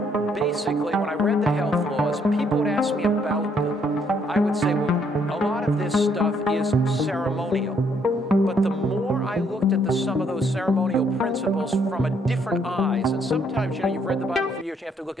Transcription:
0.14 G#3
0.41 D3
0.67 D3
0.93 G3
1.20 G#3
1.46 D3
1.72 F3
1.99 D3
2.25 G#3
2.51 D3
2.78 C4
3.04 G#3
3.31 G#3
3.57 D3
3.83 D3
4.09 G3
4.36 G#3
4.62 D3
4.88 F3
5.15 D3
5.41 G#3
5.67 D3
5.94 G#3
6.20 G#3
6.46 G#3
6.73 C3
6.99 D#3
7.26 C3
7.52 G3
7.78 C3
8.05 A#3
8.31 G3
8.57 G3
8.83 C3
9.10 C3
9.36 F3
9.62 G3
9.89 C3
10.15 D#3
10.41 C3
10.68 G3
10.94 C3
11.20 A#3
11.46 G3
11.73 G3
11.99 C3
12.25 C3
12.52 F3
12.78 G3
13.04 C3
13.31 D#3
13.57 C3
13.83 G3
14.10 C3
14.36 G4

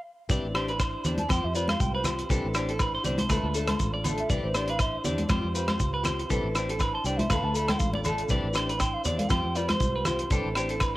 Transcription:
0.29 C2 E3 C4 D4 E4 G4 C5 D5, kick, closed hi-hat, shekere
0.43 A1
0.54 C4 D4 G4 C5, cross-stick, closed hi-hat, low agogo
0.68 B4, closed hi-hat
0.80 C5, kick, cross-stick, closed hi-hat, low agogo, shekere
1.04 E2 C4 D4 G4 D5, closed hi-hat, low conga, shekere
1.18 A5, closed hi-hat, high conga
1.29 F2 F3 C4 F4 G4 C5 G5, kick, cross-stick, closed hi-hat, high conga, low agogo, shekere
1.44 F2 E5
1.53 C4 F4 B4 D5, muted steel-string acoustic guitar stroke, closed hi-hat, shekere
1.68 C5 F5, cross-stick, closed hi-hat, high conga, low agogo
1.80 C2 G5, kick, closed hi-hat, shekere
1.94 B4 C5
2.04 C4 F4 G4 C5, cross-stick, closed hi-hat, low conga, low agogo, shekere
2.19 closed hi-hat
2.29 C2 E3 C4 D4 E4 G4 A4, kick, closed hi-hat, shekere
2.45 A1
2.54 D4 G4, cross-stick, closed hi-hat, low agogo, shekere
2.58 C4
2.69 A4, closed hi-hat
2.79 B4, kick, cross-stick, closed hi-hat, low agogo, shekere
2.95 C5
3.04 C2 C4 D4 G4 D5, closed hi-hat, low conga, shekere
3.18 C5, closed hi-hat, high conga
3.29 D2 F3 A3 D4 F4 A4 B4, kick, cross-stick, closed hi-hat, high conga, low agogo, shekere
3.43 D2
3.54 D4 A4, closed hi-hat, shekere
3.58 A3
3.68 C5, cross-stick, closed hi-hat, high conga, low agogo
3.79 A1, kick, closed hi-hat, shekere
3.94 D5
4.04 A3 D4 A4, closed hi-hat, low conga, low agogo, shekere
4.18 E5, closed hi-hat
4.29 C2 E3 D4 E4 G4 C5 D5, muted steel-string acoustic guitar stroke, kick, closed hi-hat, shekere
4.44 A1 C5
4.54 C4 D4 G4 C5 D5, cross-stick, closed hi-hat, low agogo, shekere
4.68 B4 F5, closed hi-hat
4.79 C5 E5, kick, cross-stick, closed hi-hat, low agogo, shekere
5.04 E2 C4 D4 G4 D5, closed hi-hat, low conga, shekere
5.18 closed hi-hat, high conga
5.29 F2 C4 F4 G4 C5, muted steel-string acoustic guitar stroke, kick, cross-stick, closed hi-hat, high conga, low agogo, shekere
5.44 F2
5.55 C4 F4 G4 B4, closed hi-hat, shekere
5.68 C5, cross-stick, closed hi-hat, high conga, low agogo
5.80 C#2, kick, closed hi-hat, shekere
5.94 B4
6.03 C4 F4 G4 C5, cross-stick, closed hi-hat, low conga, low agogo, shekere
6.19 closed hi-hat
6.29 C2 E3 C4 D4 E4 G4 A4, kick, closed hi-hat, shekere
6.44 A1
6.55 C4 D4 G4, cross-stick, closed hi-hat, low agogo, shekere
6.69 A4, closed hi-hat
6.79 B4, kick, cross-stick, closed hi-hat, low agogo, shekere
6.93 C5 A5
7.04 C2 D4 G4 D5 G5, closed hi-hat, shekere
7.09 C4
7.17 C5 E5, closed hi-hat, high conga
7.29 D2 F3 A3 D4 F4 A4 B4 F5, kick, cross-stick, closed hi-hat, low agogo, shekere
7.43 D2 A5
7.55 A3 D4 A4 B5, closed hi-hat, shekere
7.68 C5 G5, cross-stick, closed hi-hat, high conga, low agogo
7.78 A1 F5, kick, closed hi-hat, shekere
7.92 D5, high conga
8.04 A3 D4 A4, closed hi-hat, low conga, low agogo, shekere
8.18 closed hi-hat
8.29 C2 E3 C4 D4 E4 G4 C5 D5, kick, closed hi-hat, shekere
8.44 A1
8.53 C4 D4 G4 C5, cross-stick, closed hi-hat, low agogo, shekere
8.69 B4, closed hi-hat
8.79 C5 G5, kick, cross-stick, closed hi-hat, low agogo, shekere
8.93 F5
9.04 E2 C4 D4 G4 D5, closed hi-hat, low conga, shekere
9.18 F5, closed hi-hat, high conga
9.28 F2 F3 C4 F4 G4 C5 G5, kick, cross-stick, closed hi-hat, high conga, low agogo, shekere
9.45 F2
9.55 C4 F4 G4 B4 D5, closed hi-hat, shekere
9.68 C5, cross-stick, closed hi-hat, high conga, low agogo
9.80 C2, kick, closed hi-hat, shekere
9.96 B4
10.05 C4 F4 G4 C5, cross-stick, closed hi-hat, low conga, low agogo, shekere
10.19 closed hi-hat
10.29 C2 E3 C4 D4 E4 G4 A4 C5, kick, closed hi-hat, shekere
10.44 A1
10.55 C4 D4 G4, muted steel-string acoustic guitar stroke, cross-stick, closed hi-hat, low agogo, shekere
10.69 A4, closed hi-hat
10.80 B4, kick, cross-stick, closed hi-hat, low agogo, shekere

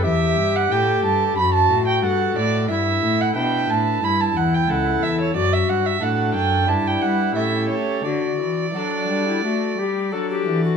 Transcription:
0.04 E2 G4 E5
0.38 G2
0.56 F#5
0.71 A2 G4 A4 G5
1.03 G2 A5
1.35 F#2 G4 B5
1.40 F#4
1.54 A5
1.70 A2
1.87 G5
2.02 G2 F#4 A4 F#5
2.35 A2 D5
2.69 G2 E4 E5
3.03 A2
3.21 F#5
3.35 B2 D4 E4 B4 G5
3.69 A2 A5
4.01 G2 E4 B5
4.21 A5
4.35 E2 F#5
4.54 G5
4.69 C#2 E4 A4 F#5
5.00 E2 E5
5.21 C#5
5.35 F#2 F#4 D5
5.53 E5
5.68 G2 F#5
5.86 E5
6.00 A2 D4 F#4 A4 F#5
6.34 F#2 G5
6.68 G2 D4 E4 B4 A5
6.87 G5
7.02 G3 F#5
7.35 A2 C#4 G4 A4 E5
7.69 A3 C#5
8.04 D3 F#4 D5
8.39 E3
8.74 F#3 D4 F#4 A4
9.09 G3
9.27 E4
9.43 A3 F#4
9.78 G3 G4
10.12 F#3 D4 F#4 A4
10.31 G4
10.48 E3
10.64 F#4

